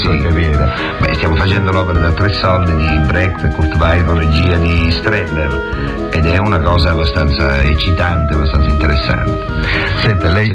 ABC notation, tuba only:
X:1
M:2/4
L:1/8
Q:"Swing 16ths" 1/4=127
K:none
V:1 name="Tuba" clef=bass
^D,, z ^A,,, z | ^D,, z ^A,,, z | ^D,, z ^A,,, z | ^D,, z D,, z |
E,, z B,,, z | E,, z ^D,, z | ^C,, z ^G,,, z | ^C,, z C,, z |
^D,, z ^A,,, z | ^D,, z ^A,,, z | ^D,, z ^A,,, z |]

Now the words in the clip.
sua carriera. Beh, stiamo facendo l'opera da tre soldi di Brecht Kurt Weill regia di Streller ed è una cosa abbastanza eccitante, abbastanza interessante. Senta, lei...